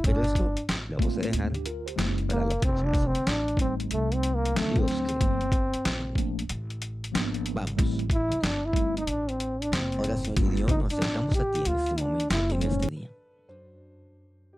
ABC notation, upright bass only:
X:1
M:4/4
L:1/16
Q:"Swing 16ths" 1/4=93
K:Gm
V:1 name="Upright bass" clef=bass
G,,,3 z A,,,4 D,,4 ^F,,,4 | F,,,3 z A,,,4 C,,4 D,,4 | G,,,3 z B,,,4 A,,,4 ^G,,,4 | A,,,3 z G,,,4 A,,,4 ^F,,,4 |
G,,,3 z A,,,4 D,,4 ^F,,,4 |]